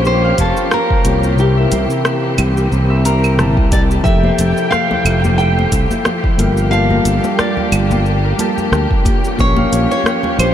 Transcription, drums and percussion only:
0.05 cabasa soft
0.38 kick medium
0.38 closed hi-hat medium
0.38 cabasa medium
0.57 cabasa soft
0.71 cross-stick loud
0.71 cabasa soft
0.90 kick loud
1.05 closed hi-hat medium
1.05 cabasa medium
1.23 cabasa soft
1.38 cabasa soft
1.72 closed hi-hat medium
1.72 cabasa medium
1.90 cabasa soft
2.05 cross-stick loud
2.05 cabasa soft
2.38 closed hi-hat medium
2.38 cabasa medium
2.38 claves medium
2.57 cabasa soft
2.72 cabasa soft
3.05 closed hi-hat medium
3.05 cabasa medium
3.24 cabasa soft
3.24 claves medium
3.39 cross-stick medium
3.39 cabasa soft
3.57 kick loud
3.72 kick loud
3.72 closed hi-hat medium
3.72 cabasa medium
3.91 cabasa soft
4.05 kick loud
4.05 cabasa soft
4.24 high conga medium
4.38 closed hi-hat medium
4.38 muted conga soft
4.38 cabasa medium
4.57 cabasa soft
4.72 cross-stick medium
4.72 high conga medium
4.72 cabasa soft
4.91 muted conga medium
4.91 low conga medium
5.06 closed hi-hat medium
5.06 cabasa medium
5.06 claves medium
5.24 high conga loud
5.24 low conga medium
5.24 cabasa soft
5.39 cabasa soft
5.59 muted conga medium
5.72 kick medium
5.72 closed hi-hat medium
5.72 cabasa medium
5.91 high conga medium
5.91 cabasa soft
6.05 cross-stick loud
6.05 muted conga medium
6.05 cabasa soft
6.24 kick loud
6.39 closed hi-hat medium
6.39 high conga medium
6.39 cabasa medium
6.57 cabasa soft
6.73 muted conga medium
6.73 cabasa soft
6.91 high conga medium
7.05 closed hi-hat medium
7.05 cabasa medium
7.24 muted conga medium
7.24 cabasa soft
7.39 cross-stick loud
7.39 high conga medium
7.39 cabasa soft
7.57 low conga medium
7.72 closed hi-hat loud
7.72 cabasa medium
7.72 claves medium
7.91 muted conga medium
7.91 high conga loud
7.91 low conga medium
7.91 cabasa soft
8.06 cabasa soft
8.39 closed hi-hat medium
8.39 muted conga medium
8.39 cabasa medium
8.58 high conga medium
8.58 cabasa soft
8.73 cross-stick medium
8.73 cabasa soft
8.91 kick loud
9.05 kick loud
9.05 closed hi-hat medium
9.05 muted conga medium
9.05 high conga medium
9.05 cabasa medium
9.24 cabasa soft
9.39 kick loud
9.39 cabasa soft
9.57 muted conga medium
9.57 high conga medium
9.73 closed hi-hat medium
9.73 cabasa medium
9.91 cabasa soft
10.04 cross-stick loud
10.04 high conga medium
10.04 cabasa soft
10.23 muted conga medium
10.23 low conga medium
10.39 closed hi-hat loud
10.39 cabasa medium
10.39 claves medium

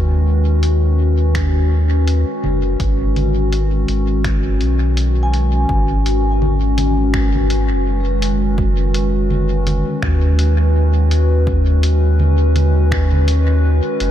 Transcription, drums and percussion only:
0.63 closed hi-hat medium
1.35 finger snap medium
1.35 kick medium
1.35 closed hi-hat soft
2.08 closed hi-hat medium
2.44 low conga medium
2.80 kick loud
2.80 closed hi-hat soft
3.16 closed hi-hat soft
3.16 low conga medium
3.53 closed hi-hat medium
3.88 closed hi-hat soft
4.24 finger snap medium
4.24 kick loud
4.24 closed hi-hat soft
4.61 closed hi-hat soft
4.97 closed hi-hat soft
5.34 closed hi-hat soft
5.69 kick loud
6.06 closed hi-hat medium
6.42 low conga medium
6.78 closed hi-hat medium
6.78 low conga medium
7.14 finger snap medium
7.14 kick loud
7.35 low conga medium
7.50 closed hi-hat medium
8.22 closed hi-hat medium
8.58 kick loud
8.94 closed hi-hat medium
9.30 low conga medium
9.67 closed hi-hat medium
9.67 low conga medium
10.02 finger snap medium
10.02 kick loud
10.39 closed hi-hat medium
11.11 closed hi-hat medium
11.47 kick loud
11.83 closed hi-hat medium
12.20 low conga medium
12.56 closed hi-hat soft
12.56 low conga medium
12.92 finger snap medium
12.92 kick loud
13.13 low conga medium
13.28 closed hi-hat medium
14.00 closed hi-hat medium

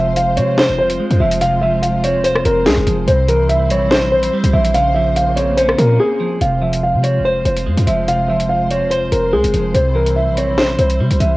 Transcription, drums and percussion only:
0.16 closed hi-hat medium
0.37 closed hi-hat medium
0.58 snare loud
0.90 closed hi-hat medium
1.11 closed hi-hat medium
1.31 closed hi-hat medium
1.41 closed hi-hat medium
1.83 closed hi-hat medium
2.04 closed hi-hat medium
2.24 closed hi-hat medium
2.35 cross-stick loud
2.45 closed hi-hat medium
2.66 snare loud
2.66 closed hi-hat medium
2.87 closed hi-hat medium
3.08 closed hi-hat medium
3.28 closed hi-hat medium
3.49 closed hi-hat medium
3.70 closed hi-hat medium
3.91 snare loud
4.23 closed hi-hat medium
4.44 closed hi-hat medium
4.65 closed hi-hat medium
4.74 closed hi-hat medium
5.16 closed hi-hat medium
5.37 closed hi-hat medium
5.58 closed hi-hat medium
5.69 cross-stick loud
5.79 closed hi-hat medium
6.41 closed hi-hat medium
6.73 closed hi-hat medium
7.04 closed hi-hat medium
7.45 closed hi-hat medium
7.56 closed hi-hat medium
7.77 closed hi-hat medium
7.87 closed hi-hat medium
8.08 closed hi-hat medium
8.40 closed hi-hat medium
8.70 closed hi-hat medium
8.91 closed hi-hat medium
9.12 closed hi-hat medium
9.44 closed hi-hat medium
9.54 closed hi-hat medium
9.75 closed hi-hat medium
10.06 closed hi-hat medium
10.37 closed hi-hat medium
10.58 snare loud
10.79 closed hi-hat medium
10.90 closed hi-hat medium
11.11 closed hi-hat medium
11.20 closed hi-hat medium

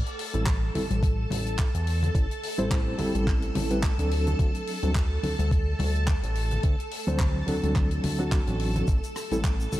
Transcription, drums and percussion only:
0.06 closed hi-hat soft
0.19 open hi-hat loud
0.34 closed hi-hat soft
0.34 high conga medium
0.46 kick loud
0.46 clap loud
0.46 closed hi-hat medium
0.75 open hi-hat loud
0.75 low conga medium
0.90 closed hi-hat medium
0.90 high conga medium
1.03 kick loud
1.03 closed hi-hat medium
1.30 open hi-hat loud
1.30 high conga medium
1.30 low conga medium
1.46 closed hi-hat soft
1.58 kick loud
1.58 clap loud
1.58 closed hi-hat medium
1.75 closed hi-hat medium
1.87 open hi-hat loud
2.03 closed hi-hat medium
2.03 low conga medium
2.15 kick loud
2.15 closed hi-hat medium
2.31 closed hi-hat medium
2.43 open hi-hat loud
2.58 closed hi-hat soft
2.58 high conga medium
2.70 kick loud
2.70 clap loud
2.70 closed hi-hat medium
2.98 open hi-hat loud
2.98 low conga medium
3.15 closed hi-hat medium
3.15 high conga medium
3.27 kick loud
3.27 clap medium
3.27 closed hi-hat medium
3.42 closed hi-hat medium
3.55 open hi-hat loud
3.55 high conga medium
3.55 low conga medium
3.70 closed hi-hat medium
3.83 kick loud
3.83 clap loud
3.83 closed hi-hat medium
3.99 closed hi-hat medium
4.11 open hi-hat medium
4.27 closed hi-hat soft
4.27 low conga medium
4.39 kick loud
4.39 closed hi-hat medium
4.55 closed hi-hat medium
4.67 open hi-hat loud
4.83 closed hi-hat medium
4.83 high conga medium
4.95 kick loud
4.95 clap loud
4.95 closed hi-hat medium
5.23 open hi-hat medium
5.23 low conga medium
5.39 closed hi-hat medium
5.39 high conga medium
5.51 kick loud
5.51 closed hi-hat medium
5.79 open hi-hat loud
5.79 high conga medium
5.79 low conga medium
5.95 closed hi-hat soft
6.08 kick loud
6.08 clap loud
6.08 closed hi-hat medium
6.23 closed hi-hat medium
6.35 open hi-hat medium
6.51 closed hi-hat soft
6.51 low conga medium
6.63 kick loud
6.63 closed hi-hat medium
6.80 closed hi-hat medium
6.91 open hi-hat loud
7.08 closed hi-hat medium
7.08 high conga medium
7.20 kick loud
7.20 clap loud
7.20 closed hi-hat medium
7.48 open hi-hat loud
7.48 low conga medium
7.63 closed hi-hat medium
7.63 high conga medium
7.75 kick loud
7.75 clap medium
7.75 closed hi-hat medium
7.91 closed hi-hat soft
8.03 open hi-hat loud
8.03 high conga medium
8.03 low conga medium
8.20 closed hi-hat soft
8.32 kick loud
8.32 clap loud
8.32 closed hi-hat medium
8.47 closed hi-hat medium
8.60 open hi-hat medium
8.75 closed hi-hat soft
8.75 low conga medium
8.88 kick loud
8.88 closed hi-hat medium
8.88 shaker medium
9.04 closed hi-hat soft
9.04 shaker soft
9.16 cross-stick medium
9.16 open hi-hat medium
9.16 shaker medium
9.31 closed hi-hat medium
9.31 high conga medium
9.31 shaker soft
9.44 kick loud
9.44 clap loud
9.44 closed hi-hat medium
9.44 shaker medium
9.60 shaker soft
9.72 open hi-hat loud
9.72 low conga medium
9.72 shaker medium

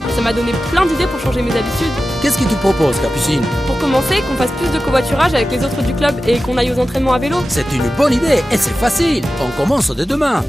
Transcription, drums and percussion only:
0.04 hi-hat pedal medium
0.04 open hi-hat medium
0.17 hi-hat pedal medium
0.28 hi-hat pedal medium
0.28 open hi-hat medium
0.41 open hi-hat medium
0.53 snare loud
0.53 hi-hat pedal medium
0.53 open hi-hat medium
0.66 hi-hat pedal medium
0.77 kick medium
0.77 hi-hat pedal medium
0.77 open hi-hat medium
0.90 open hi-hat soft
1.01 kick medium
1.01 hi-hat pedal medium
1.01 open hi-hat medium
1.13 hi-hat pedal medium
1.13 open hi-hat soft
1.26 kick medium
1.26 hi-hat pedal medium
1.26 open hi-hat medium
1.38 hi-hat pedal medium
1.38 open hi-hat soft
1.50 snare loud
1.50 hi-hat pedal medium
1.50 open hi-hat medium
1.62 hi-hat pedal medium
1.74 kick medium
1.74 hi-hat pedal medium
1.74 open hi-hat medium
1.86 open hi-hat medium
1.98 kick loud
1.98 hi-hat pedal medium
1.98 open hi-hat medium
2.10 hi-hat pedal medium
2.22 hi-hat pedal medium
2.22 open hi-hat medium
2.33 open hi-hat medium
2.46 snare loud
2.46 hi-hat pedal medium
2.46 open hi-hat medium
2.58 hi-hat pedal medium
2.70 kick medium
2.70 hi-hat pedal medium
2.70 open hi-hat medium
2.82 open hi-hat soft
2.94 hi-hat pedal medium
2.94 open hi-hat medium
3.06 hi-hat pedal medium
3.06 open hi-hat soft
3.18 hi-hat pedal medium
3.18 open hi-hat medium
3.31 hi-hat pedal medium
3.31 open hi-hat soft
3.43 snare loud
3.43 hi-hat pedal medium
3.43 open hi-hat medium
3.55 hi-hat pedal medium
3.67 kick medium
3.67 hi-hat pedal medium
3.67 open hi-hat medium
3.80 open hi-hat medium
3.92 hi-hat pedal medium
3.92 open hi-hat medium
4.04 hi-hat pedal medium
4.16 hi-hat pedal medium
4.16 open hi-hat medium
4.27 open hi-hat soft
4.40 snare loud
4.40 hi-hat pedal medium
4.40 open hi-hat medium
4.52 hi-hat pedal medium
4.64 kick loud
4.64 snare soft
4.64 hi-hat pedal medium
4.64 open hi-hat medium
4.76 open hi-hat soft
4.88 kick medium
4.88 hi-hat pedal medium
4.88 open hi-hat medium
5.00 hi-hat pedal medium
5.12 kick medium
5.12 hi-hat pedal medium
5.12 open hi-hat medium
5.25 open hi-hat soft
5.37 snare medium
5.61 snare medium
5.72 snare medium
5.85 kick medium
5.85 closed hi-hat medium
6.09 closed hi-hat medium
6.33 snare loud
6.33 closed hi-hat medium
6.58 kick medium
6.58 closed hi-hat medium
6.82 kick medium
6.82 closed hi-hat medium
7.07 closed hi-hat medium
7.31 snare medium
7.43 snare medium
7.55 snare medium
7.67 snare medium
7.79 kick medium
7.79 closed hi-hat medium
8.03 closed hi-hat medium
8.15 closed hi-hat soft
8.27 snare medium
8.51 closed hi-hat medium
8.64 closed hi-hat soft
8.76 kick medium
8.76 closed hi-hat medium
9.00 kick medium
9.00 closed hi-hat medium
9.13 closed hi-hat soft
9.24 snare loud
9.36 closed hi-hat soft
9.49 closed hi-hat medium
9.61 closed hi-hat medium

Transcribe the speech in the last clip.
Ça m'a donné plein d'idées pour changer mes habitudes. Qu'est-ce que tu proposes, Capucine? Pour commencer, qu'on fasse plus de covoiturage avec les autres du club et qu'on aille aux entraînements à vélo. C'est une bonne idée et c'est facile. On commence dès demain.